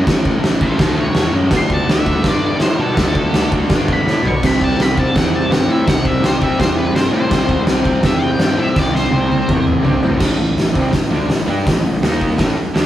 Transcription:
0.05 picked electric bass A1, distorted electric guitar A2 E3 A3, kick, snare, crash
0.25 kick
0.41 picked electric bass A1, distorted electric guitar A2 E3, snare, crash
0.46 distorted electric guitar A3
0.59 distorted electric guitar A3, lead electric guitar G4 E5, kick
0.65 distorted electric guitar E3
0.78 picked electric bass D2, distorted electric guitar A2 E3, lead electric guitar E4 C5, kick, snare, crash
0.83 distorted electric guitar A3
1.00 lead electric guitar C#5
1.15 picked electric bass E2, distorted electric guitar A2 E3, snare, crash
1.20 distorted electric guitar A3
1.33 picked electric bass F#2, distorted electric guitar A3
1.38 distorted electric guitar E3
1.50 picked electric bass D2, distorted electric guitar D3 A3, kick, snare, crash
1.55 distorted electric guitar D4, lead electric guitar C6
1.70 lead electric guitar A5, kick
1.85 picked electric bass D2, distorted electric guitar D3 A3
1.89 distorted electric guitar D4, lead electric guitar E5, snare, crash
2.02 distorted electric guitar D4
2.06 distorted electric guitar A3, kick
2.22 picked electric bass G2, distorted electric guitar D3 A3, kick, snare, crash
2.27 distorted electric guitar D4, lead electric guitar D5
2.46 lead electric guitar D5
2.56 picked electric bass A2, distorted electric guitar D3 A3, snare, crash
2.61 distorted electric guitar D4, lead electric guitar C5
2.75 picked electric bass B2, distorted electric guitar D4
2.80 distorted electric guitar A3, lead electric guitar A4
2.93 distorted electric guitar D3 A3, crash
2.97 picked electric bass D2, distorted electric guitar D4, kick, snare
3.15 kick
3.30 picked electric bass D2, distorted electric guitar D3 A3, snare, crash
3.35 distorted electric guitar D4
3.49 distorted electric guitar D4, kick
3.54 distorted electric guitar A3
3.69 picked electric bass G2, distorted electric guitar D3 A3, kick, snare, crash
3.73 distorted electric guitar D4
3.88 kick
3.93 lead electric guitar B5
4.06 picked electric bass A2, distorted electric guitar D3 A3, snare
4.11 distorted electric guitar D4
4.23 picked electric bass B2, distorted electric guitar D4, floor tom
4.27 distorted electric guitar A3, lead electric guitar C#6
4.42 picked electric bass C2, distorted electric guitar C3 G3 C4, kick, snare, crash
4.46 lead electric guitar B5
4.61 lead electric guitar A5, kick
4.77 picked electric bass C2, distorted electric guitar C3 G3, snare, crash
4.82 distorted electric guitar C4, lead electric guitar B5
4.97 distorted electric guitar G3 C4, lead electric guitar A5, kick
5.15 picked electric bass E2, distorted electric guitar C3 G3, lead electric guitar F#5, kick, snare, crash
5.21 distorted electric guitar C4
5.36 lead electric guitar A5
5.49 picked electric bass G2, distorted electric guitar C3, lead electric guitar F#5, snare, crash
5.54 distorted electric guitar G3 C4
5.68 picked electric bass A2, distorted electric guitar C4, lead electric guitar E5
5.73 distorted electric guitar G3
5.85 picked electric bass C2, distorted electric guitar C3 G3, lead electric guitar F#5, kick, snare, crash
5.90 distorted electric guitar C4
6.05 lead electric guitar E5, kick
6.21 picked electric bass C2, distorted electric guitar C3 G3, snare, crash
6.26 distorted electric guitar C4, lead electric guitar C5
6.41 distorted electric guitar C4, lead electric guitar E5, kick
6.45 distorted electric guitar G3
6.58 picked electric bass E2, distorted electric guitar C3 G3, lead electric guitar C5, kick, snare, crash
6.64 distorted electric guitar C4
6.78 lead electric guitar B4
6.94 picked electric bass G2, distorted electric guitar C3 G3, lead electric guitar C5, snare, crash
7.00 distorted electric guitar C4
7.12 picked electric bass A2, distorted electric guitar C4, lead electric guitar C5
7.17 distorted electric guitar G3
7.30 picked electric bass C2, distorted electric guitar C3 G3, kick, snare, crash
7.34 distorted electric guitar C4
7.49 kick
7.67 picked electric bass C2, distorted electric guitar C3 G3, snare, crash
7.72 distorted electric guitar C4
7.84 distorted electric guitar C4, kick
7.89 distorted electric guitar G3
8.02 picked electric bass E2, distorted electric guitar C3 G3 C4, lead electric guitar E5, kick, snare, crash
8.23 lead electric guitar G5
8.38 picked electric bass G2, distorted electric guitar C3 G3, snare, crash
8.42 distorted electric guitar C4
8.56 picked electric bass A2, distorted electric guitar C4, lead electric guitar E5
8.61 distorted electric guitar G3
8.74 picked electric bass C2, distorted electric guitar C3 G3, kick, snare
8.79 distorted electric guitar C4, lead electric guitar D5
8.95 lead electric guitar C5, snare
9.10 picked electric bass C2, distorted electric guitar C3 G3, high tom
9.15 distorted electric guitar C4
9.28 distorted electric guitar C4
9.32 distorted electric guitar G3, high tom
9.47 picked electric bass E2, distorted electric guitar C3 G3, kick, mid tom
9.51 distorted electric guitar C4
9.67 mid tom
9.82 picked electric bass G2, distorted electric guitar C3 G3 C4, floor tom
10.01 picked electric bass A2, distorted electric guitar C4, floor tom
10.05 distorted electric guitar G3
10.18 picked electric bass A1, distorted electric guitar A2 E3 A3, kick, snare, crash
10.37 picked electric bass A1, distorted electric guitar A2 E3
10.56 picked electric bass A1, distorted electric guitar A2 E3, snare, open hi-hat
10.73 picked electric bass C2, distorted electric guitar C3 G3 C4, kick
10.91 picked electric bass A1, distorted electric guitar A2 E3, kick, snare, open hi-hat
11.09 picked electric bass D2, distorted electric guitar D3 A3 D4
11.27 picked electric bass A1, distorted electric guitar A2 E3, snare, open hi-hat
11.46 picked electric bass G2, distorted electric guitar G3 D4 G4
11.64 picked electric bass A1, distorted electric guitar A2 E3, kick, snare, open hi-hat
11.84 picked electric bass A1, distorted electric guitar A2 E3
12.02 picked electric bass D#2, distorted electric guitar D#3 A#3 D#4, snare, open hi-hat
12.21 kick
12.37 picked electric bass A1, distorted electric guitar A2 E3 A3, kick, snare, open hi-hat
12.57 muted distorted electric guitar stroke, muted picked electric bass stroke
12.74 picked electric bass D2, distorted electric guitar D3 A3 D4, snare, open hi-hat

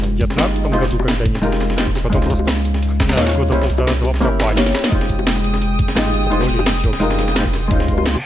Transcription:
Already playing: sub bass F1, hollow-body jazz guitar G#3 D#4 F4 G4 C5
0.03 closed hi-hat
0.21 kick, closed hi-hat
0.30 snare
0.37 sub bass G1, hollow-body jazz guitar G#3 D#4 F4 G4 D#5, snare, closed hi-hat, open hi-hat
0.56 closed hi-hat
0.65 closed hi-hat
0.72 sub bass F1, hollow-body jazz guitar G#3 D#4 F4 G4 C5, closed hi-hat
0.83 snare
0.91 sub bass F1, closed hi-hat
0.99 high bongo
1.08 snare, closed hi-hat
1.25 kick, closed hi-hat
1.35 snare
1.42 hollow-body jazz guitar G#3 D#4 F4 G4 A#4, closed hi-hat
1.52 snare
1.60 snare, closed hi-hat
1.70 snare
1.76 hollow-body jazz guitar G#3 D#4 F4 G4 C5, snare, closed hi-hat
1.87 kick
1.95 snare, closed hi-hat
2.10 sub bass C#2, hollow-body jazz guitar G#3 C#4 D#4, kick, closed hi-hat
2.14 hollow-body jazz guitar F4 C5
2.22 snare
2.30 kick, closed hi-hat
2.39 high bongo
2.48 snare, closed hi-hat
2.57 snare
2.65 closed hi-hat
2.74 snare
2.83 closed hi-hat
3.00 kick, snare, closed hi-hat
3.09 snare, closed hi-hat
3.16 sub bass D#2, hollow-body jazz guitar G#3 C#4 D#4 F4 C#5, snare, closed hi-hat
3.27 snare, closed hi-hat
3.35 closed hi-hat
3.51 sub bass C2, hollow-body jazz guitar A#3 C#4 E4 G4 C5, closed hi-hat
3.62 snare
3.70 sub bass C2, closed hi-hat
3.78 high bongo
3.87 snare, closed hi-hat
4.04 closed hi-hat, high bongo
4.14 snare
4.21 sub bass G1, hollow-body jazz guitar A#3 C#4 E4 G4 A#4, closed hi-hat
4.40 snare, closed hi-hat
4.49 snare
4.55 hollow-body jazz guitar A#3 C#4 E4 G4 C#5, snare, closed hi-hat
4.66 snare
4.75 snare, closed hi-hat
4.84 snare
4.89 sub bass F1, hollow-body jazz guitar G#3 D#4 F4, string section G#3 G5 D#6, kick, closed hi-hat
4.93 hollow-body jazz guitar G4 C5
5.01 snare
5.09 kick, closed hi-hat
5.19 high bongo
5.27 snare, closed hi-hat
5.36 snare
5.44 closed hi-hat
5.54 snare
5.62 closed hi-hat
5.79 kick, closed hi-hat
5.88 snare
5.95 sub bass G1, hollow-body jazz guitar G#3 D#4 F4 G4 D#5, snare, closed hi-hat, open hi-hat
6.14 closed hi-hat
6.23 closed hi-hat
6.30 sub bass F1, hollow-body jazz guitar G#3 D#4 F4 G4 C5, closed hi-hat
6.41 snare
6.49 sub bass F1, closed hi-hat
6.59 high bongo
6.66 snare, closed hi-hat
6.84 kick, closed hi-hat
6.93 snare
7.00 hollow-body jazz guitar G#3 D#4 F4 G4 A#4, closed hi-hat
7.10 snare
7.18 snare, closed hi-hat
7.28 snare
7.35 hollow-body jazz guitar G#3 D#4 F4 G4 C5, snare, closed hi-hat
7.45 kick
7.53 snare, closed hi-hat
7.68 sub bass C#2, hollow-body jazz guitar G#3 C#4 D#4, string section F4 D#5 C6, kick, closed hi-hat
7.72 hollow-body jazz guitar F4 C5
7.80 snare
7.88 kick, closed hi-hat
7.98 high bongo
8.06 snare, closed hi-hat
8.15 snare

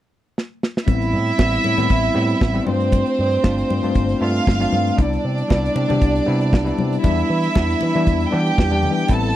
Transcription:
0.38 snare
0.63 snare
0.77 snare
0.86 picked electric bass A1, tine electric piano G3 B3 C4 E4, violin section E4 E5, kick, closed hi-hat, muted conga
1.02 closed hi-hat
1.13 picked electric bass A2
1.26 closed hi-hat
1.38 picked electric bass A1, tine electric piano G3 B3 C4 E4, kick, snare, high conga
1.53 closed hi-hat
1.64 picked electric bass A2, muted conga
1.77 picked electric bass A2, tine electric piano G3 B3 C4 E4, closed hi-hat, low conga
1.90 picked electric bass A1, kick, closed hi-hat, muted conga
2.04 closed hi-hat
2.14 picked electric bass A2, tine electric piano G3 B3 C4 E4
2.30 closed hi-hat
2.41 picked electric bass A1, kick, snare, high conga
2.54 tine electric piano G3 B3 C4 E4, closed hi-hat, high conga
2.66 picked electric bass G2, tine electric piano A3 C4 D4 F4, violin section C4 C5, high conga
2.80 closed hi-hat
2.92 kick, closed hi-hat, muted conga
3.06 closed hi-hat
3.19 picked electric bass G2
3.31 closed hi-hat
3.44 picked electric bass G1, tine electric piano A3 C4 D4 F4, kick, snare, high conga
3.58 closed hi-hat
3.70 picked electric bass G2, muted conga
3.82 picked electric bass G2, tine electric piano A3 C4 D4 F4, closed hi-hat
3.95 picked electric bass G1, kick, closed hi-hat
4.09 closed hi-hat
4.21 picked electric bass G2, tine electric piano A3 C4 D4 F4, violin section F4 F5
4.36 closed hi-hat
4.47 picked electric bass G1, kick, snare, high conga
4.60 tine electric piano A3 C4 D4 F4, closed hi-hat, high conga
4.73 picked electric bass G2, high conga
4.87 closed hi-hat
4.97 picked electric bass C2, tine electric piano G3 B3 D4 E4, violin section D4 D5, kick, closed hi-hat, muted conga
5.13 closed hi-hat
5.24 picked electric bass C3
5.38 closed hi-hat
5.48 picked electric bass C2, tine electric piano G3 B3 D4 E4, kick, snare, high conga
5.66 closed hi-hat
5.76 picked electric bass C3, muted conga
5.89 picked electric bass C3, tine electric piano G3 B3 D4 G4, closed hi-hat, low conga
6.01 picked electric bass C2, kick, closed hi-hat
6.16 closed hi-hat
6.26 picked electric bass C3, tine electric piano G3 B3 D4 E4
6.41 closed hi-hat
6.53 picked electric bass C2, kick, snare, high conga
6.64 tine electric piano G3 B3 D4 E4, closed hi-hat, high conga
6.78 picked electric bass C3, high conga
6.93 closed hi-hat
7.03 picked electric bass E2, tine electric piano G3 B3 D4 E4, violin section E4 E5, kick, closed hi-hat, muted conga
7.18 closed hi-hat
7.30 picked electric bass E3
7.43 closed hi-hat
7.55 picked electric bass E2, tine electric piano G3 B3 D4 E4, kick, snare, high conga
7.70 closed hi-hat
7.81 picked electric bass E3, muted conga
7.94 picked electric bass E3, tine electric piano G3 B3 D4 E4, closed hi-hat
8.07 picked electric bass E2, kick, closed hi-hat
8.21 closed hi-hat
8.31 picked electric bass E3, tine electric piano G3 B3 D4 G4, violin section G4 G5
8.46 closed hi-hat
8.58 picked electric bass E2, kick, snare, high conga
8.71 tine electric piano G3 B3 D4 G4, closed hi-hat, high conga
8.83 picked electric bass E3, high conga
8.98 closed hi-hat
9.08 picked electric bass A1, tine electric piano G3 B3 C4 E4, violin section A4 A5, kick, closed hi-hat, muted conga
9.23 closed hi-hat

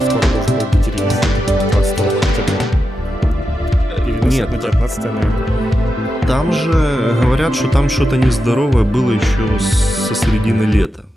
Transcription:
Already playing: analog synth bass C3, analog polysynth C4 E4 G4 D5, string machine D4 C5 E5
0.10 closed hi-hat
0.23 analog synth bass C2, kick, snare, clap, closed hi-hat
0.35 closed hi-hat
0.48 analog synth bass C3, analog polysynth C4 E4 G4 D5, closed hi-hat, high tom
0.60 closed hi-hat
0.73 analog synth bass G1, string machine G3 G4 A4 B4 D5, kick, closed hi-hat
0.85 closed hi-hat
0.98 analog synth bass G2, analog polysynth B3 G4 A4 D5, closed hi-hat
1.10 closed hi-hat, high tom
1.23 analog synth bass G1, kick, snare, clap, closed hi-hat
1.35 closed hi-hat, high tom
1.47 analog synth bass G2, analog polysynth B3 G4 A4 D5, kick, closed hi-hat
1.60 analog synth bass G2, closed hi-hat
1.73 analog synth bass G1, kick, clap, closed hi-hat
1.85 closed hi-hat
1.97 analog synth bass G2, analog polysynth B3 G4 A4 D5, closed hi-hat, high tom
2.10 closed hi-hat
2.23 analog synth bass G1, kick, snare, clap, closed hi-hat
2.35 closed hi-hat
2.47 analog synth bass G2, analog polysynth B3 G4 A4 D5, snare, closed hi-hat
2.60 snare, closed hi-hat, high tom
2.72 analog synth bass D2, string machine F4 D5 E5, kick
2.98 analog synth bass D1, analog polysynth D4 F4 A4 E5
3.22 analog synth bass D2, kick, snare
3.47 analog synth bass D1, analog polysynth D4 F4 A4 E5
3.60 analog synth bass D1
3.72 analog synth bass D2, kick
3.97 analog synth bass D1, analog polysynth D4 F4 A4 E5, kick
4.22 analog synth bass D2, kick, snare
4.47 analog synth bass D1, analog polysynth D4 F4 A4 E5
4.72 analog synth bass A1, string machine A3 G4 B4 C5, kick
4.97 analog synth bass A2, analog polysynth C4 G4 A4 E5
5.22 analog synth bass A1, kick, snare
5.47 analog synth bass A2, analog polysynth C4 G4 A4 E5, kick
5.60 analog synth bass A2
5.72 analog synth bass A1, kick
5.97 analog synth bass A2, analog polysynth C4 G4 A4
6.22 analog synth bass A1, kick, snare
6.47 analog synth bass A2, analog polysynth C4 G4 A4 E5
6.72 analog synth bass C2, string machine D4 E4, kick
6.97 analog synth bass C3, analog polysynth C4 E4 G4 D5
7.22 analog synth bass C2, kick, snare
7.47 analog synth bass C3, analog polysynth C4 E4 G4 D5
7.60 analog synth bass C3
7.72 analog synth bass C2, kick
7.97 analog synth bass C3, analog polysynth C4 E4 G4 D5, kick
8.22 analog synth bass C2, kick, snare
8.47 analog synth bass C3, analog polysynth C4 E4 G4 D5
8.72 analog synth bass G1, string machine G3 G4 A4 B4 D5, kick
8.97 analog synth bass G2, analog polysynth B3 G4 A4 D5
9.22 analog synth bass G1, kick, snare
9.47 analog synth bass G2, analog polysynth B3 G4 A4 D5, kick
9.60 analog synth bass G2
9.72 analog synth bass G1, kick
9.97 analog synth bass G2, analog polysynth B3 G4 A4 E5
10.22 analog synth bass G1, kick, snare
10.47 analog synth bass G2, analog polysynth F4 A4
10.72 analog synth bass D2, string machine F4 D5 E5, kick

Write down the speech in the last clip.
скоро должен был быть релиз 22 октября. И вот э, переносят Нет, на 19 та... ноября. Там же говорят, что там что-то нездоровое было еще со середины лета,